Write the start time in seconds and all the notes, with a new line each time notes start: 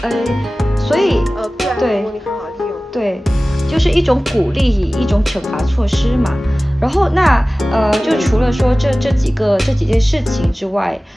0.10 G#3 A#3 C4 D#4 G#4, closed hi-hat
0.26 G#1 F4 A#4, closed hi-hat
0.44 D#4 G#4
0.59 G#1 G#3 A#3 C4 G#4, kick, closed hi-hat
0.77 closed hi-hat
0.93 A#4, closed hi-hat
1.11 G#1 F4, kick
1.26 cross-stick, closed hi-hat
1.44 closed hi-hat
1.60 D#2 F#4, snare, closed hi-hat
1.77 G#4
2.26 A#4
2.60 G#4
3.26 C#2 F3 G#3 C#4, kick, closed hi-hat, crash
3.59 closed hi-hat
3.77 C#2, kick
3.93 closed hi-hat
4.26 C#2, snare, closed hi-hat
4.60 kick, closed hi-hat
4.93 F3 G#3 C#4, closed hi-hat
5.11 kick
5.26 snare, closed hi-hat
5.44 F3 G#3 C#4, closed hi-hat
5.59 C2, closed hi-hat
5.93 C#2 F3 G#3 C#4, kick, closed hi-hat
6.26 closed hi-hat
6.44 C#2
6.59 closed hi-hat
6.93 C#2, closed hi-hat
7.26 kick, closed hi-hat
7.59 F3 G#3 C#4 F4 A#4, closed hi-hat
7.93 D#4 G#4, snare, closed hi-hat
8.10 F3 G#3 C4 C#4 F4, closed hi-hat
8.26 F#1, kick, closed hi-hat
8.59 G#1 G#3 A#3 C4, kick, closed hi-hat
8.93 closed hi-hat
9.11 G#1, kick
9.26 closed hi-hat
9.60 G#1, snare, closed hi-hat
9.93 kick, closed hi-hat
10.26 G#3 A#3 C4, closed hi-hat
10.44 kick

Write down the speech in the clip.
呃，所以呃对，如果你很好利用，对，就是一种鼓励，一种惩罚措施嘛。然后那呃，就除了说这这几个这几件事情之外，